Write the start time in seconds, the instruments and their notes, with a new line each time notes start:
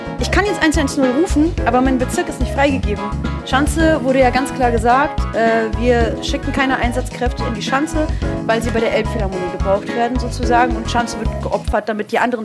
Already playing: horn section A#3 C#4 E4 A#4
0.05 tine electric piano E3 G#3 A#3 C#4, muted clean electric guitar stroke, muted fingered electric bass stroke, closed hi-hat
0.18 fingered electric bass C#2, clean electric guitar A#3 E4 G#4 D#5, tine electric piano A#3 C#4, open hi-hat
0.33 muted clean electric guitar stroke, kick, closed hi-hat
0.45 tine electric piano E3 G#3 A#3 C#4, horn section G#3 C#4 E4 G#4, muted clean electric guitar stroke, closed hi-hat
0.62 tine electric piano A#3 D#4, muted fingered electric bass stroke, muted clean electric guitar stroke
0.74 fingered electric bass E2, clean electric guitar A#3 E4 G#4 C#5, kick, closed hi-hat
0.89 tine electric piano E3 G#3 A#3 C#4, muted clean electric guitar stroke, snare, closed hi-hat
1.02 clean electric guitar A#3 E4 G#4 C#5, horn section C#4 G#4 A#4 C#5, snare
1.17 muted clean electric guitar stroke, closed hi-hat
1.29 fingered electric bass C#2, clean electric guitar A#3 E4 G#4 C#5, tine electric piano A#3 C#4, kick, open hi-hat
1.45 fingered electric bass G1, muted clean electric guitar stroke, snare, closed hi-hat
1.57 fingered electric bass F#1, tine electric piano E3 G#3 A#3 E4, clean electric guitar A#3 E4 G#4 C#5, kick, closed hi-hat
1.72 snare, closed hi-hat
1.85 horn section F#3 A#3 C#4 F#4, muted clean electric guitar stroke, kick, closed hi-hat
1.99 fingered electric bass A#1, horn section G#3 C#4 E4 G#4, clean electric guitar A#3 E4 G#4 C#5, snare, closed hi-hat
2.12 horn section A#3 C#4 E4 A#4, muted clean electric guitar stroke, snare
2.27 tine electric piano E3 G#3 A#3 C#4, muted clean electric guitar stroke, muted fingered electric bass stroke, closed hi-hat
2.40 fingered electric bass C#2, clean electric guitar A#3 E4 G#4 D#5, kick, closed hi-hat
2.56 muted clean electric guitar stroke, snare, closed hi-hat
2.68 fingered electric bass F#2, tine electric piano E3 G#3 A#3 C#4, muted clean electric guitar stroke, closed hi-hat
2.82 fingered electric bass E2, horn section G#3 C#4 E4 G#4, tine electric piano A#3 C#4, muted clean electric guitar stroke, kick, closed hi-hat
2.96 horn section G#3 C#4 E4 G#4, clean electric guitar A#3 E4 G#4 C#5, snare, closed hi-hat
3.11 fingered electric bass C#2, tine electric piano E3 G#3 A#3 C#4, muted clean electric guitar stroke, closed hi-hat
3.24 fingered electric bass C#2, clean electric guitar A#3 E4 G#4 C#5, snare
3.39 horn section A#3 C#4 E4 A#4, muted clean electric guitar stroke, closed hi-hat
3.51 fingered electric bass D#2, clean electric guitar A#3 E4 G#4 C#5, tine electric piano A#3 C#4, open hi-hat
3.66 fingered electric bass D2, muted clean electric guitar stroke, kick, snare, closed hi-hat
3.79 fingered electric bass C#2, tine electric piano E3 G#3 B3 D#4, clean electric guitar B3 E4 G#4 C#5, kick, closed hi-hat
3.94 closed hi-hat
4.07 horn section F#3 B3 D#4 F#4, muted clean electric guitar stroke, closed hi-hat
4.21 fingered electric bass F#1, horn section G#3 C#4 E4 G#4, clean electric guitar B3 E4 G#4 C#5, snare, closed hi-hat
4.35 horn section B3 E4 G#4 B4, muted clean electric guitar stroke, snare
4.49 tine electric piano E3 G#3 B3 D#4, muted fingered electric bass stroke, muted clean electric guitar stroke, closed hi-hat
4.62 fingered electric bass G#1, clean electric guitar B3 E4 G#4 D#5, closed hi-hat
4.77 muted clean electric guitar stroke, kick, closed hi-hat
4.89 tine electric piano E3 G#3 B3 D#4, horn section G#3 C#4 E4 G#4, muted clean electric guitar stroke, closed hi-hat
5.04 muted fingered electric bass stroke, muted clean electric guitar stroke
5.18 fingered electric bass B1, clean electric guitar B3 E4 G#4 C#5, kick, closed hi-hat
5.33 tine electric piano E3 G#3 B3 D#4, muted clean electric guitar stroke, snare, closed hi-hat
5.45 clean electric guitar B3 E4 G#4 C#5, horn section C#4 E4 G#4 C#5, snare
5.60 muted clean electric guitar stroke, closed hi-hat
5.73 fingered electric bass G#1, clean electric guitar B3 E4 G#4 C#5, tine electric piano B3 D#4, kick, open hi-hat
5.87 fingered electric bass D2, muted clean electric guitar stroke, snare, closed hi-hat
6.01 fingered electric bass C#2, tine electric piano E3 G#3 B3 D#4, clean electric guitar B3 E4 G#4 C#5, kick, closed hi-hat
6.15 snare, closed hi-hat
6.28 horn section F#3 B3 D#4 F#4, muted clean electric guitar stroke, kick, closed hi-hat
6.42 fingered electric bass F#1, horn section G#3 C#4 E4 G#4, clean electric guitar B3 E4 G#4 C#5, snare, closed hi-hat
6.57 horn section B3 E4 G#4 B4, muted clean electric guitar stroke, snare
6.70 tine electric piano E3 G#3 B3 D#4, muted fingered electric bass stroke, muted clean electric guitar stroke, closed hi-hat
6.83 fingered electric bass G#1, clean electric guitar B3 E4 G#4 D#5, kick, closed hi-hat
6.98 muted clean electric guitar stroke, snare, closed hi-hat
7.11 tine electric piano E3 G#3 B3 D#4, muted clean electric guitar stroke, closed hi-hat
7.26 horn section G#3 C#4 E4 G#4, muted fingered electric bass stroke, muted clean electric guitar stroke, kick, closed hi-hat
7.38 fingered electric bass B1, horn section G#3 C#4 E4 G#4, clean electric guitar B3 E4 G#4 C#5, snare, closed hi-hat
7.54 tine electric piano E3 G#3 B3 D#4, muted clean electric guitar stroke, closed hi-hat
7.67 clean electric guitar B3 E4 G#4 C#5, snare
7.81 horn section B3 E4 G#4 B4, muted clean electric guitar stroke, closed hi-hat
7.94 fingered electric bass G#1, clean electric guitar B3 E4 G#4 C#5, tine electric piano B3 D#4, open hi-hat
8.09 fingered electric bass G1, muted clean electric guitar stroke, kick, snare, closed hi-hat
8.22 fingered electric bass F#1, tine electric piano E3 G#3 A#3 C#4, clean electric guitar A#3 E4 G#4 C#5, kick, closed hi-hat
8.37 closed hi-hat
8.49 horn section F#3 A#3 C#4 F#4, muted clean electric guitar stroke, closed hi-hat
8.63 fingered electric bass E1, horn section G#3 C#4 E4 G#4, clean electric guitar A#3 E4 G#4 C#5, snare, closed hi-hat
8.76 horn section A#3 C#4 E4 A#4, muted clean electric guitar stroke, snare
8.91 tine electric piano E3 G#3 A#3 C#4, muted fingered electric bass stroke, muted clean electric guitar stroke, closed hi-hat
9.04 fingered electric bass C#2, clean electric guitar A#3 E4 G#4 D#5, closed hi-hat
9.20 kick, closed hi-hat
9.32 tine electric piano E3 G#3 A#3 C#4, horn section G#3 C#4 E4 G#4, muted clean electric guitar stroke, closed hi-hat
9.47 tine electric piano C#4, muted fingered electric bass stroke, muted clean electric guitar stroke, closed hi-hat
9.59 fingered electric bass E2, clean electric guitar A#3 E4 G#4 C#5, kick, closed hi-hat
9.74 tine electric piano E3 G#3 A#3 C#4, muted clean electric guitar stroke, snare, closed hi-hat
9.87 clean electric guitar A#3 E4 G#4 C#5, horn section C#4 G#4 A#4 C#5, snare
10.01 muted clean electric guitar stroke, closed hi-hat
10.14 fingered electric bass C#2, clean electric guitar A#3 E4 G#4 C#5, tine electric piano A#3 C#4, kick, open hi-hat
10.29 fingered electric bass G1, muted clean electric guitar stroke, closed hi-hat
10.43 fingered electric bass F#1, tine electric piano E3 G#3 A#3 E4, clean electric guitar A#3 E4 G#4 C#5, kick, closed hi-hat
10.58 snare, closed hi-hat
10.70 horn section F#3 A#3 C#4 F#4, muted clean electric guitar stroke, kick, closed hi-hat
10.84 fingered electric bass E1, horn section G#3 C#4 E4 G#4, clean electric guitar A#3 E4 G#4 C#5, snare, closed hi-hat
10.98 horn section A#3 C#4 E4 A#4, muted clean electric guitar stroke, snare
11.12 tine electric piano E3 G#3 A#3 D#4, muted clean electric guitar stroke, muted fingered electric bass stroke
11.24 fingered electric bass C#2, clean electric guitar A#3 E4 G#4 D#5, tine electric piano A#3 C#4, kick, closed hi-hat
11.40 muted clean electric guitar stroke, snare, closed hi-hat
11.52 tine electric piano E3 G#3 A#3 C#4, muted clean electric guitar stroke, closed hi-hat
11.67 horn section G#3 C#4 E4 G#4, tine electric piano A#3 C#4, muted fingered electric bass stroke, muted clean electric guitar stroke, kick